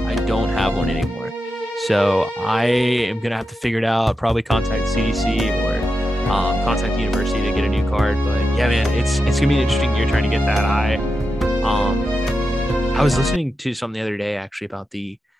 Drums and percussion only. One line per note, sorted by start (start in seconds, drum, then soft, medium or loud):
0.17 cajon slap loud
0.59 cajon bass medium
0.81 cajon bass medium
1.02 cajon bass loud
1.02 cajon slap medium
2.76 cajon slap soft
2.98 cajon slap soft
3.41 cajon slap medium
3.63 cajon slap medium
4.07 cajon bass loud
4.30 cajon bass medium
4.51 cajon bass loud
4.51 cajon bass medium
5.38 cajon slap loud
5.38 tambourine medium
5.83 cajon bass medium
6.26 cajon bass medium
7.13 cajon slap loud
7.13 tambourine medium
7.77 cajon bass medium
7.99 cajon bass loud
8.84 cajon slap loud
8.84 tambourine medium
9.27 cajon bass medium
9.70 cajon bass medium
10.13 cajon bass medium
10.56 cajon slap loud
10.56 tambourine medium
11.20 cajon bass medium
11.41 cajon bass loud
12.27 cajon slap loud
12.27 tambourine medium
12.70 cajon bass medium
13.13 cajon bass medium